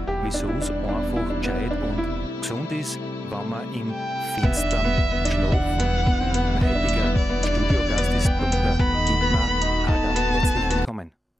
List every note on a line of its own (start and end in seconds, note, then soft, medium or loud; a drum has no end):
0.00 4.39 G3 medium
0.06 2.25 E1 medium
0.06 4.39 C3 medium
0.06 2.23 B3 medium
0.06 4.39 E4 medium
0.06 0.24 G4 medium
0.34 0.43 D4 medium
0.48 0.56 E4 medium
0.61 0.79 D4 medium
0.89 1.06 D4 medium
1.16 1.25 E4 medium
1.30 1.38 D4 medium
1.44 1.61 B3 medium
1.71 1.88 D4 medium
1.98 2.15 E4 medium
2.26 4.41 A3 medium
3.90 4.46 G5 medium
4.43 8.77 E1 medium
4.43 8.76 D3 medium
4.43 8.76 G3 medium
4.43 4.52 B3 medium
4.43 10.85 B3 medium
4.43 8.76 E4 medium
4.43 5.55 E5 loud
4.43 kick loud
4.57 4.74 D4 medium
4.71 closed hi-hat medium
4.84 5.01 B3 medium
4.98 kick loud
5.11 5.20 B3 medium
5.25 5.42 D4 medium
5.25 closed hi-hat medium
5.52 5.69 D4 medium
5.52 6.62 F#5 loud
5.52 kick loud
5.79 5.96 B3 medium
5.79 closed hi-hat medium
6.06 6.15 B3 medium
6.06 kick loud
6.21 6.29 C4 medium
6.34 6.51 B3 medium
6.34 closed hi-hat medium
6.61 6.70 B3 medium
6.61 7.13 E5 loud
6.61 kick loud
6.75 6.92 D4 medium
6.89 closed hi-hat medium
7.03 7.20 B3 medium
7.16 8.27 D5 loud
7.16 kick loud
7.29 7.38 B3 medium
7.43 7.60 D4 medium
7.43 closed hi-hat medium
7.70 7.87 D4 medium
7.70 kick loud
7.97 8.15 B3 medium
7.97 closed hi-hat medium
8.25 8.33 B3 medium
8.25 8.81 G5 loud
8.25 kick loud
8.39 8.47 C4 medium
8.52 8.69 B3 medium
8.52 closed hi-hat medium
8.79 10.85 D#1 medium
8.79 10.85 D#3 medium
8.79 10.85 A3 medium
8.79 8.88 B3 loud
8.79 10.85 F#4 medium
8.79 9.89 B5 loud
8.79 kick loud
8.94 9.11 D#4 medium
9.07 closed hi-hat medium
9.21 9.38 B3 medium
9.34 kick loud
9.47 9.56 B3 medium
9.62 9.79 D#4 medium
9.62 closed hi-hat medium
9.89 10.06 D#4 medium
9.89 10.85 A5 loud
9.89 kick loud
10.16 10.33 B3 medium
10.16 closed hi-hat medium
10.43 10.52 B3 medium
10.43 kick loud
10.57 10.65 C4 medium
10.70 10.85 B3 medium
10.70 closed hi-hat medium